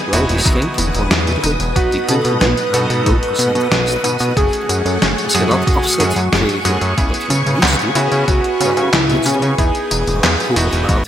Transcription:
Already playing: soft synth lead G#4, string machine B4 G#5 D#6
0.13 analog synth bass E1, electric grand piano B3 D#4 E4 F#4, synth arpeggio sound E4, closed hi-hat, tambourine
0.29 analog synth bass E1, closed hi-hat, tambourine
0.45 analog synth bass E2, synth arpeggio sound D#4, kick, closed hi-hat, tambourine
0.62 closed hi-hat
0.78 analog synth bass E1, synth arpeggio sound B3, closed hi-hat, tambourine
0.94 analog synth bass E1, closed hi-hat, tambourine
1.10 analog synth bass E2, synth arpeggio sound E4, snare, closed hi-hat, tambourine
1.27 closed hi-hat, tambourine
1.43 analog synth bass E1, synth arpeggio sound D#4, closed hi-hat, tambourine
1.60 analog synth bass E1, closed hi-hat, tambourine
1.76 analog synth bass B1, electric grand piano B3 D#4 F#4 B4, soft synth lead F#4, synth arpeggio sound F#4, fm electric piano F#4, string machine D#5 F#5, kick, closed hi-hat, tambourine
1.92 closed hi-hat, tambourine
2.08 analog synth bass B2, synth arpeggio sound D#4, soft synth lead A4, fm electric piano A4, closed hi-hat, tambourine
2.25 analog synth bass B2, closed hi-hat, tambourine
2.41 analog synth bass B1, synth arpeggio sound B3, soft synth lead B4, fm electric piano B4, snare, closed hi-hat, tambourine
2.57 closed hi-hat, tambourine
2.74 analog synth bass B2, electric grand piano B3 D#4 F#4 A4, synth arpeggio sound F#4, closed hi-hat, tambourine
2.90 analog synth bass B2, closed hi-hat, tambourine
3.06 analog synth bass B1, synth arpeggio sound D#4, fm electric piano B4, soft synth lead B4, kick, closed hi-hat, tambourine
3.23 closed hi-hat
3.39 analog synth bass B2, synth arpeggio sound B3, closed hi-hat, tambourine
3.55 analog synth bass B2, closed hi-hat, tambourine
3.71 analog synth bass B1, synth arpeggio sound F#4, snare, closed hi-hat, tambourine
3.88 closed hi-hat, tambourine
4.04 analog synth bass B2, synth arpeggio sound D#4, closed hi-hat, tambourine
4.20 analog synth bass B2, closed hi-hat, tambourine
4.37 analog synth bass F#1, electric grand piano A3 C#4 F#4 G#4, string machine A3 G#5 C#6, synth arpeggio sound G#4, fm electric piano G#4, soft synth lead G#4, kick, closed hi-hat, tambourine
4.53 closed hi-hat, tambourine
4.69 analog synth bass F#2, synth arpeggio sound F#4, closed hi-hat, tambourine
4.85 analog synth bass F#2, fm electric piano A4, soft synth lead A4, closed hi-hat, tambourine
5.02 analog synth bass F#1, synth arpeggio sound C#4, soft synth lead G#4, fm electric piano G#4, snare, closed hi-hat, tambourine
5.18 closed hi-hat, tambourine
5.34 analog synth bass F#2, electric grand piano A3 C#4 F#4 G#4, soft synth lead F#4, fm electric piano F#4, synth arpeggio sound G#4, closed hi-hat, tambourine
5.51 analog synth bass F#2, closed hi-hat, tambourine
5.67 analog synth bass F#1, synth arpeggio sound F#4, kick, closed hi-hat, tambourine
5.84 closed hi-hat
6.00 analog synth bass F#2, electric grand piano A3 C#4 F#4 G#4, synth arpeggio sound C#4, closed hi-hat, tambourine
6.16 analog synth bass F#2, closed hi-hat, tambourine
6.32 analog synth bass F#1, synth arpeggio sound G#4, snare, closed hi-hat, tambourine
6.49 closed hi-hat, tambourine
6.65 analog synth bass F#2, electric grand piano A3 C#4 F#4 G#4, synth arpeggio sound F#4, closed hi-hat, tambourine
6.81 analog synth bass F#2, closed hi-hat, tambourine
6.98 analog synth bass C#2, electric grand piano B3 C#4 E4 G#4, synth arpeggio sound E4, string machine B4, kick, closed hi-hat, tambourine
7.14 closed hi-hat, tambourine
7.30 analog synth bass C#3, synth arpeggio sound C#4, closed hi-hat, tambourine
7.46 analog synth bass C#3, closed hi-hat, tambourine
7.63 analog synth bass C#2, synth arpeggio sound B3, snare, clap, closed hi-hat, tambourine
7.79 closed hi-hat, tambourine
7.95 analog synth bass C#3, electric grand piano B3 C#4 E4 F#4, synth arpeggio sound E4, soft synth lead G#4, fm electric piano G#4, closed hi-hat, tambourine
8.12 analog synth bass C#3, closed hi-hat, tambourine
8.28 analog synth bass C#2, synth arpeggio sound C#4, soft synth lead F#4, fm electric piano F#4, kick, closed hi-hat, tambourine
8.44 closed hi-hat
8.61 analog synth bass C#3, synth arpeggio sound B3, closed hi-hat, tambourine
8.77 analog synth bass C#3, closed hi-hat, tambourine
8.93 analog synth bass C#2, synth arpeggio sound E4, fm electric piano E4, soft synth lead E4, snare, clap, closed hi-hat, tambourine
9.10 closed hi-hat, tambourine
9.26 analog synth bass C#3, synth arpeggio sound C#4, soft synth lead G#4, fm electric piano G#4, closed hi-hat, tambourine
9.42 analog synth bass C#3, closed hi-hat, tambourine
9.58 analog synth bass E2, electric grand piano B3 D#4 E4 G#4, synth arpeggio sound E4, string machine B4 D#6, kick, closed hi-hat, tambourine
9.75 closed hi-hat, tambourine
9.91 analog synth bass E1, synth arpeggio sound D#4, closed hi-hat, tambourine
10.07 analog synth bass E1, closed hi-hat, tambourine
10.24 analog synth bass E2, synth arpeggio sound B3, snare, clap, closed hi-hat, tambourine
10.40 closed hi-hat, tambourine
10.56 analog synth bass E1, electric grand piano B3 D#4 E4 F#4, synth arpeggio sound E4, closed hi-hat, tambourine
10.73 analog synth bass E1, closed hi-hat, tambourine
10.89 analog synth bass E2, synth arpeggio sound D#4, kick, closed hi-hat, tambourine

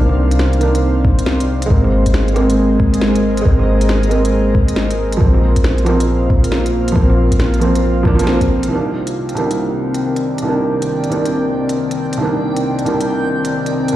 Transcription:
Already playing: 808-style bass C2, analog synth pad C3 C4 C5 D5 F5, felt piano D#3 A#3
0.00 felt piano D4
0.09 cross-stick
0.31 closed hi-hat
0.39 snare
0.53 closed hi-hat
0.59 felt piano D#3 A#3, closed hi-hat
0.63 felt piano D4
0.75 closed hi-hat
1.05 kick
1.19 closed hi-hat
1.26 snare
1.40 closed hi-hat
1.62 felt piano G#3, closed hi-hat
1.70 808-style bass G#1, analog synth pad G#3, felt piano A#3 C4, kick
1.84 analog synth pad G#4, cross-stick
2.06 kick, closed hi-hat
2.14 snare
2.28 analog synth pad D#5, closed hi-hat
2.34 felt piano G#3 A#3, cross-stick, closed hi-hat
2.38 felt piano C4
2.50 closed hi-hat
2.55 analog synth pad A#4
2.80 kick
2.94 closed hi-hat
3.01 snare
3.15 closed hi-hat
3.37 closed hi-hat
3.41 felt piano G#3 A#3, kick
3.45 808-style bass G#1, felt piano C4
3.59 cross-stick
3.81 closed hi-hat
3.89 snare
4.03 closed hi-hat
4.09 felt piano G#3 A#3, closed hi-hat
4.13 felt piano C4
4.25 closed hi-hat
4.55 kick
4.68 closed hi-hat
4.76 snare
4.91 closed hi-hat
5.12 closed hi-hat
5.17 808-style bass A#1, analog synth pad A#2, felt piano F3 A#3, kick
5.25 felt piano C4
5.34 cross-stick
5.53 analog synth pad F5, kick, closed hi-hat
5.64 snare
5.72 analog synth pad A#3
5.78 closed hi-hat
5.84 felt piano F3 A#3 C4, cross-stick, closed hi-hat
6.00 closed hi-hat
6.13 analog synth pad F4
6.30 kick
6.44 closed hi-hat
6.52 snare
6.66 closed hi-hat
6.88 felt piano F3, closed hi-hat
6.96 808-style bass A#1, felt piano A#3, kick
7.00 felt piano C4
7.10 cross-stick
7.32 kick, closed hi-hat
7.40 snare
7.54 closed hi-hat
7.59 felt piano F3 A#3 C4, closed hi-hat
7.75 closed hi-hat
8.03 felt piano F3 A#3 D4, kick
8.15 felt piano F3 A#3, closed hi-hat
8.23 felt piano C4, snare
8.41 kick, closed hi-hat
8.63 closed hi-hat
8.68 felt piano C2 D#3, analog synth pad C3, synth texture G5
8.73 felt piano A#3 D4
9.07 closed hi-hat
9.11 analog synth pad C4
9.29 closed hi-hat
9.35 felt piano C2 D#3 A#3, closed hi-hat
9.39 felt piano D4
9.50 analog synth pad D#3, closed hi-hat
9.57 analog synth pad A#4
9.94 analog synth pad D5, closed hi-hat
10.16 closed hi-hat
10.38 felt piano C2, closed hi-hat
10.45 felt piano D#3 A#3
10.50 felt piano D4
10.82 closed hi-hat
11.04 closed hi-hat
11.10 felt piano C2 D#3 A#3, closed hi-hat
11.14 felt piano D4
11.26 closed hi-hat
11.69 closed hi-hat
11.91 closed hi-hat
12.13 closed hi-hat
12.17 felt piano C2 D#3
12.22 felt piano A#3 D4
12.57 closed hi-hat
12.79 closed hi-hat
12.85 felt piano C2 D#3 A#3 D4, closed hi-hat
13.01 closed hi-hat
13.45 closed hi-hat
13.66 closed hi-hat
13.88 closed hi-hat
13.92 felt piano C2

